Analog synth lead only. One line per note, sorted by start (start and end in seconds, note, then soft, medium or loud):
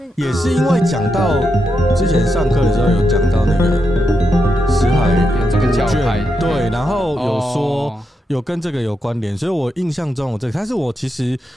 0.45 0.90 G4 medium
0.94 1.16 G5 loud
1.18 1.63 F5 loud
1.66 2.16 C5 medium
2.15 3.12 G#4 medium
4.32 4.77 G4 medium
4.81 5.26 G5 loud
5.53 5.79 D#5 loud
5.78 7.47 F5 loud